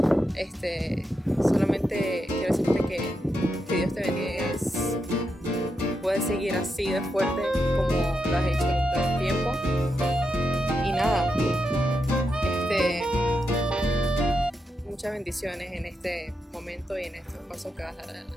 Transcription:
1.94 steel-string acoustic guitar F3 C4 D#4 A4
2.29 steel-string acoustic guitar F3 C4 D#4 A4
2.64 steel-string acoustic guitar F3 C4 D#4 A4
2.98 steel-string acoustic guitar F3 C4 D#4 A4
3.34 steel-string acoustic guitar D#3 F#3 C#4 D#4 A#4
3.69 steel-string acoustic guitar D#3 F#3 C#4 D#4 A#4
4.04 steel-string acoustic guitar G#2 D#3 F#3 C4 D#4 G#4
4.39 steel-string acoustic guitar G#2 D#3 F#3 C4 D#4 G#4
4.74 steel-string acoustic guitar A#2 D3 F3 A#3 D4 A4
5.11 steel-string acoustic guitar A#2 D3 F3 A#3 D4 A4
5.45 steel-string acoustic guitar A#2 D3 F3 A#3 D4 A4
5.79 steel-string acoustic guitar A#2 D3 F3 A#3 D4 A4
6.14 steel-string acoustic guitar G2 D3 F3 A#3 D4 G4
6.49 steel-string acoustic guitar G2 D3 F3 A#3 D4 G4
6.84 steel-string acoustic guitar F#2 C#3 E3 F#3 A#3 C#4 E4 F#4 A#4
7.19 steel-string acoustic guitar F#2 C#3 E3 F#3 A#3 C#4 E4 F#4 A#4, harmonica G#4 A#4 C#5
7.43 harmonica C5
7.55 upright bass F1, steel-string acoustic guitar F3 C4 D#4 A4
7.89 steel-string acoustic guitar F3 C4 D#4 A4, harmonica D#5
8.12 harmonica D#5
8.24 upright bass C2, steel-string acoustic guitar F3 C4 D#4 A4
8.59 steel-string acoustic guitar F3 C4 D#4 A4, harmonica F5
8.94 upright bass F1, steel-string acoustic guitar F3 C4 D#4 A4, harmonica C5 D5 F5
9.17 harmonica D#5
9.29 steel-string acoustic guitar F3 C4 D#4 A4
9.64 upright bass C2, steel-string acoustic guitar F3 C4 D#4 A4
9.98 steel-string acoustic guitar F3 C4 D#4 A4, harmonica C5 D5 F5
10.23 harmonica D#5
10.33 upright bass F1, steel-string acoustic guitar F3 C4 D#4 A4
10.68 steel-string acoustic guitar F3 C4 D#4 A4, harmonica G5
10.94 harmonica F5
11.04 upright bass A1, steel-string acoustic guitar F3 C4 D#4 A4
11.29 harmonica D#5
11.38 upright bass A#1, steel-string acoustic guitar F3 C4 D#4 A4
11.64 harmonica D5
11.73 upright bass C2, steel-string acoustic guitar C3 G3 A#3 D#4 G4
12.09 steel-string acoustic guitar C3 G3 A#3 D#4 G4, harmonica C5
12.32 harmonica D#5
12.42 upright bass F2, steel-string acoustic guitar F3 C4 D#4 A4
12.77 steel-string acoustic guitar F3 C4 D#4 A4, harmonica C5
13.01 harmonica A#4
13.12 upright bass A#1, steel-string acoustic guitar F3 G#3 D4 F4 A#4
13.48 steel-string acoustic guitar F3 G#3 D4 F4 A#4, harmonica D5
13.71 harmonica G4 A#4 D5
13.82 upright bass F1, steel-string acoustic guitar F3 G#3 D4 F4 A#4
14.16 steel-string acoustic guitar F3 G#3 D4 F4 A#4, harmonica F5

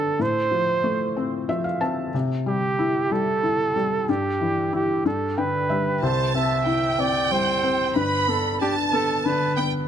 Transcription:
Already playing: felt piano G2 D3 B3 D4, flugelhorn A4
0.19 felt piano A2, flugelhorn C5
0.51 felt piano F3
0.84 felt piano A3
1.17 felt piano C4
1.49 felt piano F3 E5
1.64 felt piano F5
1.81 felt piano C4 A5
2.14 felt piano C3
2.46 felt piano G3, flugelhorn G4
2.79 felt piano E4
3.11 felt piano G3, flugelhorn A4
3.43 felt piano E4
3.76 felt piano G3
4.09 felt piano G2, flugelhorn G4
4.41 felt piano E3
4.73 felt piano E4, flugelhorn G4
5.05 felt piano G2, flugelhorn A4
5.38 felt piano D3 G5, flugelhorn B4
5.69 felt piano G3 E5
6.01 felt piano C2 C3, flugelhorn C5, violin section A5
6.35 felt piano C4, flugelhorn E5
6.66 felt piano E4, violin section G5
6.99 felt piano C4, flugelhorn D5
7.31 felt piano G3, flugelhorn C5
7.64 felt piano C4
7.96 felt piano G1 G2, flugelhorn B4, violin section B5
8.28 felt piano B3, flugelhorn A4
8.61 felt piano D4, flugelhorn G4, violin section A5
8.93 felt piano B3, flugelhorn A4
9.25 felt piano D3, flugelhorn B4
9.56 felt piano B3, violin section G5

